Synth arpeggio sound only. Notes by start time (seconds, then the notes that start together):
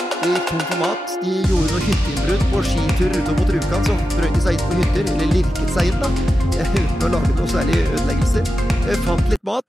0.11 F5
0.23 F4
0.36 F5
0.47 F4
0.60 F5
0.72 F4
0.84 F5
1.44 F4 F5
1.57 D5 D6
1.68 A#4 A#5
1.81 F4 F5
1.93 D5 D6
2.05 A#4 A#5
2.17 F4 F5
2.29 D5 D6
2.41 A#4 A#5
2.53 F4 F5
2.65 D5 D6
2.78 A#4 A#5
2.89 F4 F5
3.02 D5 D6
3.14 A#4 A#5
3.26 F4 F5
3.38 D5 D6
3.50 A#4 A#5
3.62 F4 F5
3.74 D5 D6
3.86 A#4 A#5
3.98 F4 F5
4.10 D5 D6
4.23 A#4 A#5
4.34 F4 F5
4.47 D5 D6
4.59 A#4 A#5
4.71 F4 F5
4.83 D5 D6
4.95 A#4 A#5
5.07 F4 F5
5.19 D5 D6
5.31 C5 C6
5.43 F4 F5
5.55 F5 F6
5.68 C5 C6
5.79 F4 F5
5.92 F5 F6
6.04 C5 C6
6.16 F4 F5
6.28 F5 F6
6.40 C5 C6
6.52 F4 F5
6.64 F5 F6
6.76 C5 C6
6.88 F4 F5
7.00 F5 F6
7.13 C5 C6
7.25 F4 F5
7.37 F5 F6
7.49 C5 C6
7.61 F4 F5
7.73 F5 F6
7.85 C5 C6
7.97 F4 F5
8.10 F5 F6
8.21 C5 C6
8.34 F4 F5
8.46 F5 F6
8.58 C5 C6
8.70 F4 F5
8.82 F5 F6
8.94 C5 C6
9.07 F4 F5
9.18 F4 F5
9.31 F5 F6